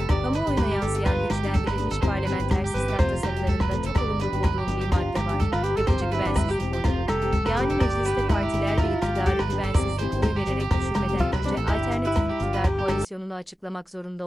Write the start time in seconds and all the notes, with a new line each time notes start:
0.09 G1 B3 D4 G4 D5, kick, cross-stick, closed hi-hat, muted conga, low agogo, shekere
0.32 B3 D4 B4, muted steel-string acoustic guitar stroke, closed hi-hat, muted conga, shekere
0.45 G1 D4 G4, closed hi-hat, shekere
0.57 G4 B4, kick, cross-stick, closed hi-hat, high conga, low agogo, shekere
0.71 G4
0.81 G1 B3 D4 G4 A4, closed hi-hat, shekere
0.95 muted clean electric guitar stroke, closed hi-hat, shekere
1.05 B3 D4 F4 B4, kick, cross-stick, closed hi-hat, muted conga, low agogo, shekere
1.09 G4
1.30 G1 G4, cross-stick, closed hi-hat, high conga, low agogo, shekere
1.42 D4 G4, closed hi-hat
1.54 A4, kick, closed hi-hat, high conga, shekere
1.67 G1 B4, cross-stick, low agogo, shekere
1.76 B3 D4 G4, closed hi-hat, muted conga, shekere
1.91 G1 A4, closed hi-hat
2.02 G1 E3 C4 E4 G4 C5, kick, cross-stick, closed hi-hat, muted conga, low agogo, shekere
2.25 E3 C4 E4 G4 B4, closed hi-hat, muted conga, shekere
2.39 G1 C4 E4 G4, closed hi-hat, shekere
2.50 G4, muted clean electric guitar stroke, kick, cross-stick, closed hi-hat, high conga, low agogo, shekere
2.64 G4, shekere
2.74 G1 E3 C4 E4 B4, closed hi-hat, shekere
2.78 G4
2.88 G4, closed hi-hat, shekere
2.98 F1 F3 A3 C4 F4 G4 C5, kick, cross-stick, closed hi-hat, muted conga, low agogo, shekere
3.14 shekere
3.23 F1 G4, cross-stick, closed hi-hat, high conga, low conga, low agogo
3.36 A3 G4, muted steel-string acoustic guitar stroke, closed hi-hat, shekere
3.47 A4, kick, closed hi-hat, high conga, shekere
3.60 F1 B4, kick, cross-stick, low agogo
3.71 F3 A3 C4, closed hi-hat, muted conga, low conga, shekere
3.84 F1 A4, closed hi-hat, shekere
3.94 G1 B3 D4 G4 D5, kick, cross-stick, closed hi-hat, muted conga, low agogo, shekere
4.18 B3 D4 G4 B4, closed hi-hat, muted conga, shekere
4.32 G1 D4 G4, closed hi-hat, shekere
4.43 B4, kick, cross-stick, closed hi-hat, high conga, low agogo, shekere
4.58 G4
4.67 G1 B3 D4, closed hi-hat, shekere
4.71 G4
4.81 G4, closed hi-hat, shekere
4.92 B3 D4 F4 G4, kick, cross-stick, closed hi-hat, muted conga, low agogo, shekere
5.15 G1 G4, cross-stick, closed hi-hat, high conga, low agogo, shekere
5.29 G4, closed hi-hat
5.33 D4
5.40 A4, kick, closed hi-hat, high conga, shekere
5.52 G1 F4 B4, cross-stick, low agogo, shekere
5.63 B3 D4 G4, closed hi-hat, shekere
5.67 G4
5.76 G1 A4, closed hi-hat
5.87 G1 E3 C4 E4 G4 C5, kick, cross-stick, closed hi-hat, muted conga, low agogo, shekere
6.01 F4
6.12 E3 C4 E4 B4, closed hi-hat, muted conga, shekere
6.16 G4
6.25 G1 C4 D4 E4 G4, closed hi-hat, shekere
6.36 E4 B4, kick, cross-stick, closed hi-hat, high conga, low agogo, shekere
6.49 G4
6.60 E1 E3 C4 E4 G4, closed hi-hat, shekere
6.73 G4, closed hi-hat, shekere
6.84 F1 F3 A3 C4 F4 G4, kick, cross-stick, closed hi-hat, low agogo, shekere
7.08 F1 G4 A4, cross-stick, closed hi-hat, high conga, low conga, low agogo, shekere
7.22 A3 C4 G4, closed hi-hat
7.32 A4, kick, closed hi-hat, high conga, shekere
7.46 F1 B4, cross-stick, low agogo, shekere
7.57 F3 A3 C4 G4, closed hi-hat, muted conga, low conga, shekere
7.70 F1 A4, closed hi-hat
7.80 G1 B3 D4 G4 D5, kick, cross-stick, closed hi-hat, muted conga, low agogo, shekere
8.05 B3 D4 G4 B4, closed hi-hat, muted conga, shekere
8.17 G1, closed hi-hat, shekere
8.22 D4
8.29 E4 B4, kick, cross-stick, closed hi-hat, high conga, low agogo, shekere
8.43 G4
8.53 G1 B3 D4 G4, closed hi-hat, shekere
8.67 G4, closed hi-hat, shekere
8.78 B3 D4 F4 G4, kick, cross-stick, closed hi-hat, muted conga, low agogo, shekere
9.02 G1 F4 G4, cross-stick, closed hi-hat, high conga, low agogo, shekere
9.15 D4 G4, closed hi-hat
9.26 G4 A4, kick, closed hi-hat, high conga, shekere
9.39 G1 B4, cross-stick, low agogo, shekere
9.50 B3 D4 G4, closed hi-hat, shekere
9.63 G1 A4, closed hi-hat
9.74 G1 E3 C4 E4 G4 D5, kick, cross-stick, closed hi-hat, muted conga, low agogo, shekere
9.98 E3 C4 E4 G4 C5, closed hi-hat, muted conga, shekere
10.12 G1 E4 G4, closed hi-hat, shekere
10.16 C4
10.22 C5, kick, cross-stick, closed hi-hat, high conga, low agogo, shekere
10.36 G4, shekere
10.46 G1 E3 C4 E4, closed hi-hat, shekere
10.50 G4
10.60 G4, closed hi-hat, shekere
10.70 F1 F3 A3 C4 G4, kick, cross-stick, closed hi-hat, muted conga, low agogo, shekere
10.83 shekere
10.94 F1 G4, cross-stick, closed hi-hat, high conga, low conga, low agogo, shekere
11.08 C4 G4, closed hi-hat, shekere
11.12 A3
11.18 C2 E3 C4 D4 F4 G4 A4, kick, closed hi-hat, high conga, shekere
11.32 C2 B4, kick, cross-stick, low agogo, shekere
11.42 E3 C4 D4 G4, closed hi-hat, muted conga, low conga, shekere
11.57 A1 A4, closed hi-hat
11.67 G1 D4 E4 G4, muted steel-string acoustic guitar stroke, kick, cross-stick, closed hi-hat, muted conga, low agogo, shekere
11.81 D4 G4
11.91 closed hi-hat, shekere
12.05 D4 E4 G4 B4, closed hi-hat, shekere
12.15 kick, cross-stick, closed hi-hat, high conga, low agogo, shekere
12.29 G4
12.39 G1 B3 D4 F4 G4, closed hi-hat, shekere
12.53 B4, closed hi-hat, shekere
12.64 G4, muted clean electric guitar stroke, kick, cross-stick, closed hi-hat, muted conga, low agogo, shekere
12.78 G4, shekere
12.87 G1 B3 D4 A4, muted steel-string acoustic guitar stroke, cross-stick, closed hi-hat, muted conga, high conga, low agogo, shekere
13.01 G4, shekere